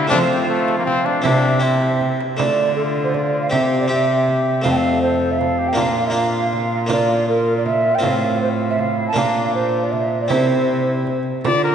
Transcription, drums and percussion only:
0.12 frame drum medium
0.68 frame drum medium
0.87 frame drum soft
1.06 frame drum soft
1.25 frame drum medium
1.82 frame drum soft
2.01 frame drum soft
2.21 frame drum soft
2.39 frame drum medium
3.14 frame drum soft
3.53 frame drum medium
4.28 frame drum soft
4.65 frame drum medium
5.41 frame drum soft
5.77 frame drum medium
6.53 frame drum soft
6.89 frame drum medium
7.66 frame drum soft
8.03 frame drum medium
8.79 frame drum soft
9.16 frame drum medium
9.93 frame drum soft
10.30 frame drum medium
11.07 frame drum soft
11.45 frame drum medium

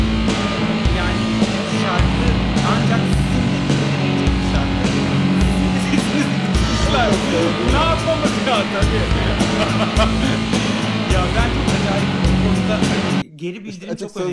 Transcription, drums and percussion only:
0.28 snare loud
0.28 open hi-hat medium
0.85 kick loud
0.85 open hi-hat medium
1.42 snare loud
1.42 open hi-hat medium
1.98 kick loud
1.98 open hi-hat medium
2.28 kick medium
2.56 snare loud
2.56 open hi-hat medium
3.13 kick loud
3.13 open hi-hat medium
3.70 snare loud
3.70 open hi-hat medium
4.27 kick loud
4.27 open hi-hat medium
4.55 kick medium
4.84 snare loud
4.84 open hi-hat medium
5.41 kick loud
5.41 open hi-hat medium
5.98 snare loud
5.98 open hi-hat medium
6.55 kick loud
6.55 crash loud
6.55 shaker loud
6.83 kick medium
6.83 shaker medium
7.12 snare loud
7.12 open hi-hat medium
7.12 shaker loud
7.42 shaker medium
7.68 kick loud
7.68 open hi-hat medium
7.68 shaker loud
7.99 shaker medium
8.25 snare loud
8.25 open hi-hat medium
8.25 shaker medium
8.55 shaker medium
8.82 kick loud
8.82 open hi-hat medium
8.82 shaker loud
9.11 kick medium
9.40 snare loud
9.40 open hi-hat medium
9.40 shaker medium
9.69 shaker medium
9.96 kick loud
9.96 open hi-hat medium
9.96 shaker loud
10.24 shaker medium
10.53 snare loud
10.53 open hi-hat medium
10.53 shaker loud
10.82 shaker medium
11.10 kick loud
11.10 open hi-hat medium
11.10 shaker loud
11.39 kick medium
11.39 shaker medium
11.68 snare loud
11.68 open hi-hat medium
11.68 shaker loud
11.98 shaker medium
12.24 kick loud
12.24 open hi-hat medium
12.24 shaker loud
12.55 shaker medium
12.82 snare loud
12.82 open hi-hat medium
12.82 shaker medium
13.10 shaker medium

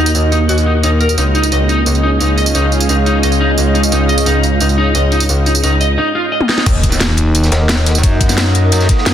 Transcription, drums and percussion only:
0.06 tambourine medium
0.15 tambourine soft
0.32 tambourine soft
0.49 tambourine soft
0.58 tambourine soft
0.83 tambourine soft
1.00 tambourine soft
1.09 tambourine medium
1.18 tambourine soft
1.35 tambourine soft
1.43 tambourine medium
1.52 tambourine soft
1.69 tambourine soft
1.86 tambourine soft
1.95 tambourine soft
2.20 tambourine soft
2.38 tambourine soft
2.46 tambourine medium
2.55 tambourine soft
2.72 tambourine soft
2.80 tambourine medium
2.89 tambourine soft
3.06 tambourine soft
3.23 tambourine soft
3.32 tambourine soft
3.58 tambourine soft
3.75 tambourine soft
3.83 tambourine medium
3.92 tambourine medium
4.09 tambourine soft
4.18 tambourine medium
4.26 tambourine medium
4.43 tambourine soft
4.60 tambourine medium
4.69 tambourine soft
4.95 tambourine soft
5.12 tambourine soft
5.20 tambourine medium
5.29 tambourine soft
5.46 tambourine soft
5.55 tambourine medium
5.63 tambourine medium
5.81 tambourine soft
6.41 high tom soft
6.49 snare medium
6.58 snare medium
6.66 kick loud
6.66 closed hi-hat medium
6.66 crash loud
6.66 ride medium
6.66 tambourine medium
6.83 kick loud
6.83 closed hi-hat medium
6.83 ride medium
6.83 tambourine soft
6.92 snare soft
6.92 ride soft
6.92 tambourine medium
7.00 snare loud
7.00 closed hi-hat medium
7.00 ride medium
7.00 tambourine medium
7.09 ride medium
7.17 closed hi-hat loud
7.17 ride medium
7.17 tambourine soft
7.35 closed hi-hat medium
7.35 ride medium
7.35 tambourine medium
7.43 snare soft
7.43 tambourine soft
7.52 snare medium
7.52 closed hi-hat loud
7.52 ride medium
7.69 snare loud
7.69 closed hi-hat medium
7.69 ride medium
7.69 tambourine medium
7.86 snare soft
7.86 open hi-hat medium
7.86 ride medium
7.86 tambourine soft
7.95 tambourine medium
8.03 kick loud
8.03 closed hi-hat medium
8.03 ride medium
8.03 tambourine medium
8.21 kick loud
8.21 closed hi-hat medium
8.21 ride medium
8.21 tambourine soft
8.29 snare soft
8.29 ride soft
8.29 tambourine medium
8.38 snare loud
8.38 closed hi-hat medium
8.38 ride medium
8.38 tambourine medium
8.55 closed hi-hat loud
8.55 ride medium
8.55 tambourine soft
8.72 closed hi-hat medium
8.72 ride medium
8.72 tambourine medium
8.81 snare soft
8.81 tambourine soft
8.89 kick loud
8.89 snare soft
8.89 closed hi-hat loud
8.89 ride medium
8.98 snare soft
9.06 snare loud
9.06 closed hi-hat medium
9.06 ride loud
9.06 tambourine medium

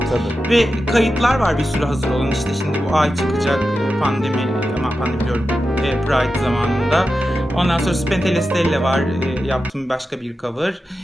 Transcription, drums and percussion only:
0.01 high bongo medium
0.01 high conga medium
0.01 high timbale medium
0.01 low timbale medium
0.01 claves medium
0.16 high bongo soft
0.16 high timbale medium
0.30 high bongo medium
0.30 high conga soft
0.30 high timbale medium
0.45 high conga soft
0.45 high timbale medium
0.45 claves medium
0.59 high bongo medium
0.59 low bongo medium
0.59 high conga soft
0.59 low timbale medium
0.73 high bongo soft
0.73 high conga medium
0.73 high timbale medium
0.88 high bongo medium
0.88 high conga soft
0.88 high timbale medium
0.88 claves medium
1.02 high bongo soft
1.02 high conga soft
1.16 high bongo medium
1.16 high conga medium
1.16 high timbale medium
1.16 low timbale medium
1.16 claves medium
1.31 high bongo soft
1.31 high conga soft
1.31 high timbale medium
1.45 high bongo medium
1.45 high conga soft
1.60 high conga soft
1.60 high timbale medium
1.74 high bongo medium
1.74 low bongo medium
1.74 high conga medium
1.74 high timbale medium
1.74 low timbale medium
1.74 claves medium
1.89 high bongo soft
1.89 high conga medium
2.03 high bongo medium
2.03 high conga soft
2.03 high timbale medium
2.18 high bongo soft
2.18 high conga soft
2.31 high bongo medium
2.31 high conga medium
2.31 high timbale medium
2.31 low timbale medium
2.31 claves medium
2.46 high bongo soft
2.46 high timbale medium
2.60 high bongo medium
2.60 high conga soft
2.60 high timbale medium
2.74 high bongo loud
2.74 high conga soft
2.74 high timbale loud
2.74 claves medium
2.89 low bongo medium
2.89 high conga soft
2.89 low timbale medium
3.04 low bongo medium
3.04 high conga medium
3.04 high timbale medium
3.18 high bongo medium
3.18 high conga soft
3.18 high timbale medium
3.18 claves medium
3.34 high bongo soft
3.34 high conga soft
3.47 high bongo medium
3.47 high conga medium
3.47 high timbale medium
3.47 low timbale medium
3.47 claves medium
3.61 high bongo soft
3.61 high conga soft
3.61 high timbale medium
3.76 high bongo medium
3.76 high conga soft
3.90 high conga soft
3.90 high timbale medium
4.05 high bongo medium
4.05 low bongo medium
4.05 high conga medium
4.05 high timbale medium
4.05 low timbale medium
4.05 claves medium
4.19 high bongo soft
4.19 high conga medium
4.34 high bongo medium
4.34 high conga soft
4.34 high timbale medium
4.48 high bongo soft
4.48 high conga soft
4.62 high bongo medium
4.62 high conga medium
4.62 high timbale medium
4.62 low timbale medium
4.62 claves medium
4.77 high bongo soft
4.77 high timbale medium
4.91 high bongo medium
4.91 high conga soft
4.91 high timbale medium
5.06 high conga soft
5.06 high timbale medium
5.06 claves medium
5.20 high bongo medium
5.20 low bongo medium
5.20 high conga soft
5.20 low timbale medium
5.35 high bongo soft
5.35 high conga medium
5.35 high timbale medium
5.49 high bongo medium
5.49 high conga soft
5.49 high timbale medium
5.49 claves medium
5.63 high bongo soft
5.63 high conga soft
5.77 high bongo medium
5.77 high conga medium
5.77 high timbale loud
5.77 low timbale medium
5.77 claves medium
5.92 high bongo soft
5.92 high conga soft
5.92 high timbale medium
6.06 high bongo medium
6.06 high conga soft
6.20 high conga soft
6.20 high timbale medium
6.35 high bongo medium
6.35 low bongo medium
6.35 high conga medium
6.35 high timbale medium
6.35 low timbale medium
6.35 claves medium
6.50 high bongo soft
6.50 high conga medium
6.64 high bongo medium
6.64 high conga soft
6.64 high timbale medium
6.78 high bongo soft
6.78 high conga soft
6.92 high bongo medium
6.92 high conga medium
6.92 high timbale medium
6.92 low timbale medium
6.92 claves medium
7.07 high bongo loud
7.07 high timbale medium
7.21 high bongo medium
7.21 high conga soft
7.21 high timbale medium
7.36 high conga soft
7.36 high timbale medium
7.36 claves medium
7.50 low bongo medium
7.50 high conga soft
7.50 high timbale medium
7.64 low bongo medium
7.64 high conga medium
7.64 low timbale loud
7.79 high bongo medium
7.79 high conga soft
7.79 high timbale loud
7.79 claves medium
7.93 high bongo soft
7.93 high conga soft
8.07 high bongo medium
8.07 high conga medium
8.07 high timbale medium
8.07 low timbale medium
8.07 claves medium
8.22 high bongo soft
8.22 high conga soft
8.22 high timbale medium
8.36 high bongo medium
8.36 high conga soft
8.50 high conga soft
8.50 high timbale medium
8.65 high bongo medium
8.65 low bongo medium
8.65 high conga medium
8.65 high timbale medium
8.65 low timbale medium
8.65 claves medium
8.79 high bongo soft
8.79 high conga medium
8.93 high bongo medium
8.93 high conga soft
8.93 high timbale medium
9.08 high bongo soft
9.08 high conga soft
9.22 high bongo medium
9.22 high conga soft
9.22 high timbale medium
9.22 low timbale medium
9.22 claves medium
9.37 high bongo soft
9.37 high timbale medium
9.51 high bongo medium
9.51 high conga soft
9.51 high timbale medium
9.65 high conga soft
9.65 high timbale medium
9.65 claves medium

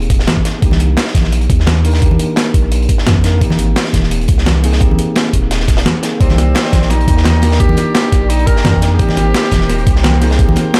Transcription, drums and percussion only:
0.02 closed hi-hat soft
0.10 kick loud
0.10 closed hi-hat medium
0.19 snare medium
0.27 snare loud
0.27 closed hi-hat medium
0.27 high conga medium
0.37 kick medium
0.45 snare medium
0.45 closed hi-hat medium
0.62 kick loud
0.62 closed hi-hat medium
0.71 snare soft
0.71 high conga medium
0.80 closed hi-hat medium
0.97 snare loud
0.97 closed hi-hat medium
1.07 snare soft
1.15 kick medium
1.15 snare medium
1.15 closed hi-hat medium
1.15 high conga medium
1.24 snare soft
1.32 closed hi-hat medium
1.41 closed hi-hat soft
1.50 kick loud
1.50 closed hi-hat medium
1.60 snare soft
1.67 snare loud
1.67 closed hi-hat medium
1.67 high conga medium
1.85 closed hi-hat medium
1.85 open hi-hat medium
1.94 snare soft
2.02 kick loud
2.02 closed hi-hat medium
2.11 high conga medium
2.19 closed hi-hat medium
2.36 snare loud
2.36 closed hi-hat medium
2.54 kick medium
2.54 closed hi-hat medium
2.72 closed hi-hat medium
2.82 closed hi-hat soft
2.89 kick loud
2.89 closed hi-hat medium
2.98 snare medium
3.07 snare loud
3.07 closed hi-hat medium
3.07 high conga medium
3.16 kick medium
3.24 snare medium
3.24 closed hi-hat medium
3.41 kick loud
3.41 closed hi-hat medium
3.50 snare soft
3.50 high conga medium
3.59 closed hi-hat medium
3.76 snare loud
3.76 closed hi-hat medium
3.85 snare soft
3.93 kick medium
3.93 snare soft
3.93 closed hi-hat medium
3.93 high conga medium
4.03 snare soft
4.11 closed hi-hat medium
4.21 closed hi-hat soft
4.28 kick loud
4.28 closed hi-hat medium
4.28 closed hi-hat loud
4.38 snare medium
4.46 snare loud
4.46 closed hi-hat medium
4.46 high conga medium
4.64 closed hi-hat medium
4.64 open hi-hat medium
4.73 snare soft
4.80 kick loud
4.80 closed hi-hat medium
4.91 high conga medium
4.99 closed hi-hat medium
5.16 snare loud
5.16 closed hi-hat medium
5.33 kick medium
5.33 closed hi-hat medium
5.33 closed hi-hat loud
5.51 snare medium
5.51 closed hi-hat medium
5.60 snare soft
5.68 kick loud
5.68 snare soft
5.68 closed hi-hat medium
5.77 snare loud
5.77 closed hi-hat medium
5.86 snare loud
5.86 closed hi-hat medium
5.86 high conga medium
6.03 snare medium
6.03 closed hi-hat medium
6.03 closed hi-hat loud
6.21 kick loud
6.21 closed hi-hat medium
6.29 snare soft
6.29 high conga medium
6.38 snare soft
6.38 closed hi-hat medium
6.55 snare loud
6.55 closed hi-hat medium
6.65 snare soft
6.72 kick medium
6.72 snare medium
6.72 snare soft
6.72 closed hi-hat medium
6.72 closed hi-hat loud
6.72 high conga medium
6.82 snare soft
6.90 snare soft
6.90 closed hi-hat medium
7.01 closed hi-hat soft
7.08 kick loud
7.08 closed hi-hat medium
7.17 snare soft
7.25 snare loud
7.25 closed hi-hat medium
7.25 high conga medium
7.42 snare soft
7.42 closed hi-hat medium
7.42 open hi-hat medium
7.52 snare medium
7.59 kick loud
7.59 closed hi-hat medium
7.69 high conga medium
7.77 snare soft
7.77 closed hi-hat medium
7.95 snare loud
7.95 closed hi-hat medium
8.12 kick medium
8.12 snare soft
8.12 closed hi-hat medium
8.30 closed hi-hat medium
8.39 closed hi-hat soft
8.47 kick loud
8.47 closed hi-hat medium
8.56 snare medium
8.65 snare loud
8.65 closed hi-hat medium
8.65 high conga loud
8.74 kick medium
8.82 snare medium
8.82 closed hi-hat medium
8.99 kick loud
8.99 closed hi-hat medium
9.09 snare soft
9.09 high conga medium
9.17 snare soft
9.17 closed hi-hat medium
9.34 snare loud
9.34 closed hi-hat medium
9.43 snare soft
9.51 kick medium
9.51 snare medium
9.51 snare soft
9.51 closed hi-hat medium
9.51 high conga medium
9.61 snare soft
9.69 snare soft
9.69 closed hi-hat medium
9.78 closed hi-hat soft
9.87 kick loud
9.87 closed hi-hat medium
9.96 snare soft
10.04 snare loud
10.04 closed hi-hat medium
10.04 high conga medium
10.22 snare soft
10.22 closed hi-hat medium
10.22 open hi-hat medium
10.31 snare medium
10.39 kick loud
10.39 closed hi-hat medium
10.49 high conga loud
10.56 snare soft
10.56 closed hi-hat medium
10.74 snare loud
10.74 closed hi-hat medium

